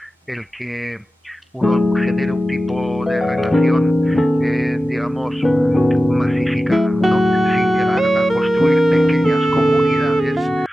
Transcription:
1.61 2.45 F#3 medium
1.61 2.45 A3 medium
1.61 2.46 E4 medium
1.61 2.46 G#4 medium
3.06 3.21 B4 soft
3.06 3.20 E5 medium
3.21 3.37 C#5 medium
3.21 3.37 F#5 medium
3.38 3.69 G#4 soft
3.38 3.68 C#5 medium
3.51 4.04 E3 medium
3.51 4.04 C4 medium
3.51 4.05 D4 medium
3.51 4.05 A#4 medium
4.15 4.99 D#3 medium
4.15 4.99 B3 medium
4.15 5.00 C#4 medium
4.15 5.00 A4 medium
5.42 5.64 D#3 medium
5.42 5.65 B3 medium
5.42 5.65 C#4 medium
5.42 5.66 B4 medium
5.74 6.36 D#3 medium
5.74 6.37 B3 medium
5.74 6.37 C#4 medium
5.74 6.38 F#4 medium
6.69 6.91 F#3 medium
6.69 6.92 A3 medium
6.69 6.92 E4 soft
6.69 6.86 E4 medium
6.69 6.93 G#4 medium
7.00 7.84 F#3 medium
7.00 7.85 A3 medium
7.00 7.85 E4 medium
7.00 7.86 F#4 medium
7.00 8.00 F#4 medium
7.98 8.29 C#5 medium
8.30 9.27 A#4 medium
8.59 8.86 E3 medium
8.59 8.87 C4 medium
8.59 8.87 D4 medium
8.59 8.88 A#4 medium
8.92 9.14 E3 medium
8.92 9.14 C4 medium
8.92 9.15 D4 medium
8.92 9.15 A#4 medium
9.23 9.45 D#3 medium
9.23 9.46 B3 medium
9.23 9.46 C#4 medium
9.23 10.21 A4 medium
9.23 9.47 A4 medium
9.55 10.39 D#3 medium
9.55 10.39 B3 medium
9.55 10.40 C#4 medium
9.55 10.40 A4 medium
10.20 10.36 G#4 medium
10.37 10.66 F#4 medium

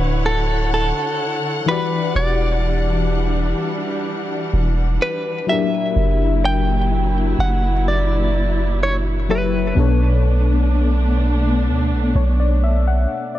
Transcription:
0.00 0.92 D1 loud
0.00 1.63 D3 medium
0.00 1.64 D3 medium
0.00 1.63 D4 medium
0.00 1.64 E4 medium
0.00 1.65 F#4 medium
0.00 0.26 B4 medium
0.00 1.64 C#5 medium
0.00 1.65 C#5 medium
0.00 5.44 F#5 medium
0.26 0.70 A4 medium
0.74 1.68 A4 medium
1.66 5.44 E3 medium
1.66 5.45 E3 medium
1.66 5.45 G3 medium
1.66 5.45 D4 medium
1.66 5.44 E4 medium
1.66 5.45 F#4 medium
1.66 5.46 G4 medium
1.66 2.16 B4 medium
1.71 5.46 D5 medium
2.16 3.54 E1 loud
2.16 5.10 D5 medium
4.53 4.99 E1 loud
5.02 5.46 B4 loud
5.47 9.73 A#2 medium
5.47 9.25 F#3 medium
5.47 9.73 F#3 medium
5.47 9.73 E4 medium
5.47 9.25 E4 medium
5.47 9.26 G4 medium
5.47 9.26 A#4 medium
5.47 6.45 E5 loud
5.52 9.27 D4 medium
5.96 7.35 F#1 loud
6.45 7.40 G5 loud
7.39 9.73 F#1 loud
7.39 7.88 F#5 loud
7.88 8.79 D5 loud
8.83 8.96 C#5 loud
9.29 9.77 F#3 medium
9.29 9.77 E4 soft
9.29 9.77 G4 soft
9.29 10.21 B4 medium
9.29 9.78 C#5 soft
9.29 9.78 E5 medium
9.75 11.69 B1 loud
9.75 13.39 B2 medium
9.75 13.39 A3 medium
9.75 13.39 B3 medium
9.75 13.39 D4 medium
9.75 13.39 A4 medium
9.80 12.13 C#5 medium
11.68 11.93 D2 loud
11.92 12.14 B1 loud
12.15 13.07 B1 loud
12.15 12.38 C#5 medium
12.40 12.62 D5 medium
12.64 12.86 E5 medium
12.88 13.32 F#5 medium
13.35 13.39 D5 medium

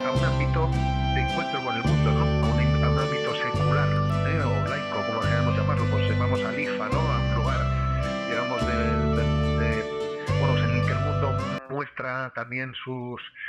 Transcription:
0.00 0.16 G3 medium
0.00 0.17 B3 medium
0.00 0.17 D4 medium
0.00 0.17 G4 medium
0.00 0.43 C5 loud
0.15 1.24 C2 medium
0.15 0.72 C3 medium
0.15 0.71 G3 medium
0.15 0.73 C4 medium
0.19 0.73 E4 medium
0.19 0.73 G4 medium
0.72 1.27 G3 medium
0.72 1.28 C4 medium
0.72 1.30 E4 medium
0.72 1.30 G4 medium
0.72 1.88 G5 loud
1.28 1.84 G3 medium
1.28 1.85 C4 medium
1.28 1.86 E4 medium
1.28 1.86 G4 medium
1.84 2.93 D2 medium
1.84 2.42 D3 medium
1.84 2.42 A3 medium
1.84 2.42 D4 medium
1.84 2.42 F#4 medium
1.84 2.13 D5 loud
1.89 2.43 A4 medium
2.15 2.41 D5 medium
2.43 2.97 A3 medium
2.43 2.99 D4 medium
2.43 2.99 F#4 medium
2.43 2.99 A4 medium
2.43 3.51 D5 loud
2.99 3.26 A3 medium
2.99 3.26 D4 medium
2.99 3.27 F#4 medium
2.99 3.26 A4 medium
3.27 3.55 D4 soft
3.27 3.55 F#4 medium
3.27 3.54 A4 medium
3.54 4.62 G1 medium
3.54 4.10 G2 medium
3.54 4.11 D3 medium
3.54 4.11 G3 medium
3.54 4.11 B3 medium
3.54 4.11 D4 medium
3.54 4.11 B4 medium
3.54 4.12 D5 medium
4.10 4.39 G3 medium
4.10 4.39 B3 medium
4.10 4.40 D4 medium
4.10 4.38 B4 medium
4.10 4.65 E5 loud
4.40 4.66 G3 soft
4.40 4.66 B3 soft
4.40 4.68 D4 soft
4.40 4.67 B4 soft
4.65 5.23 G3 medium
4.65 5.22 B3 medium
4.65 5.22 D4 medium
4.65 4.92 D5 medium
4.70 5.23 B4 medium
4.93 5.19 D5 medium
5.20 6.31 G1 medium
5.20 5.78 G2 medium
5.20 5.78 D3 medium
5.20 5.77 G3 medium
5.20 5.77 B3 medium
5.20 5.78 D4 medium
5.20 5.52 D5 medium
5.25 5.78 B4 medium
5.50 5.78 C5 medium
5.76 6.06 G3 medium
5.76 6.06 B3 medium
5.76 6.07 D4 medium
5.76 6.62 B4 medium
5.76 6.06 B4 medium
6.07 6.34 G3 soft
6.07 6.34 B3 soft
6.07 6.35 D4 soft
6.07 6.35 B4 soft
6.35 6.63 G3 medium
6.35 6.63 B3 medium
6.35 6.63 D4 medium
6.35 6.61 B4 medium
6.62 6.91 G3 soft
6.62 6.92 B3 soft
6.62 6.91 D4 soft
6.62 6.91 B4 soft
6.89 8.00 C2 medium
6.89 7.48 C3 medium
6.89 7.43 G3 medium
6.89 7.45 C4 medium
6.89 7.46 E4 medium
6.89 7.47 C5 medium
6.89 7.42 D5 loud
7.44 8.01 G3 medium
7.44 8.02 C4 medium
7.44 8.03 E4 medium
7.44 8.04 C5 medium
7.44 8.02 E5 loud
8.01 8.31 G3 medium
8.01 8.32 C4 medium
8.01 8.61 D5 loud
8.05 8.32 E4 medium
8.05 8.31 C5 medium
8.32 8.60 C4 soft
8.32 8.61 E4 soft
8.32 8.60 C5 soft
8.59 9.69 D2 medium
8.59 9.16 D3 medium
8.59 9.15 A3 medium
8.59 9.16 D4 medium
8.59 9.17 F#4 medium
8.59 9.17 A4 medium
8.59 9.15 E5 loud
9.14 9.44 A3 medium
9.14 9.44 D4 medium
9.14 9.99 D5 medium
9.18 9.44 F#4 medium
9.18 9.42 A4 medium
9.43 9.72 D4 soft
9.43 9.72 F#4 soft
9.43 9.72 A4 soft
9.72 10.00 A3 medium
9.72 10.01 D4 medium
9.72 10.01 F#4 medium
9.72 9.99 A4 medium
10.00 10.27 D4 soft
10.00 10.28 F#4 soft
10.00 10.28 A4 medium
10.27 11.37 G1 medium
10.27 10.84 G2 medium
10.27 10.84 D3 medium
10.27 10.82 G3 medium
10.27 10.83 B3 medium
10.27 10.84 D4 medium
10.27 10.85 B4 medium
10.27 10.80 D5 loud
10.82 11.38 G3 medium
10.82 11.39 B3 medium
10.82 11.39 D4 medium
10.82 11.40 B4 medium
10.82 11.36 E5 loud
11.38 11.58 G3 medium
11.38 11.58 B3 medium
11.38 11.58 D4 medium
11.38 11.58 B4 medium
11.38 11.58 D5 medium

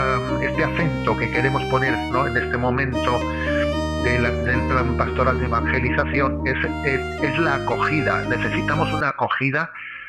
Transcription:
0.00 1.88 C2 medium
0.00 0.21 G4 medium
0.00 0.30 D#5 medium
0.28 0.48 D#4 medium
0.28 0.56 D5 medium
0.54 0.75 D#4 medium
0.54 0.82 C5 medium
0.81 1.01 C4 medium
0.81 1.35 A#4 medium
1.07 1.28 D#4 medium
1.34 1.54 D#4 medium
1.34 1.89 G5 medium
1.60 1.80 G4 medium
1.86 7.20 D#2 medium
1.86 2.07 D#4 medium
1.86 2.12 F#5 medium
2.12 2.34 F4 medium
2.12 2.62 F5 medium
2.40 2.60 F#4 medium
2.66 2.87 F#4 medium
2.92 3.13 D#4 medium
2.92 3.22 D#5 medium
3.19 3.40 D#4 medium
3.19 3.48 C5 medium
3.46 3.67 D4 medium
3.46 3.74 D5 medium
3.72 3.93 D#4 medium
3.72 4.28 D#5 medium
3.99 4.20 D#4 medium
4.26 4.47 F#4 medium
4.26 4.52 D5 medium
4.53 4.73 D#4 medium
4.53 4.82 C5 medium
4.80 5.00 F4 medium
4.80 5.86 A#4 medium
5.06 5.27 F#4 medium
5.33 5.53 F#4 medium
5.60 5.80 D#4 medium
5.86 6.06 D#4 medium
6.12 6.33 D4 medium
6.39 6.59 D#4 medium
6.65 6.86 D#4 medium
6.65 7.19 F5 medium
6.92 7.12 F#4 medium
7.18 9.01 G#1 medium
7.18 7.39 D#4 medium
7.18 7.72 D#5 medium
7.45 7.65 F4 medium
7.70 7.92 G4 medium
7.70 8.25 F5 medium
7.98 8.18 G4 medium
8.23 8.45 D#4 medium
8.23 8.77 D#5 medium
8.51 8.71 D#4 medium
8.75 8.97 C4 medium
8.75 9.01 G5 medium

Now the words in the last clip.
este acento que queremos poner ¿no? en este momento del plan pastoral de evangelización es, es, la acogida. Necesitamos una acogida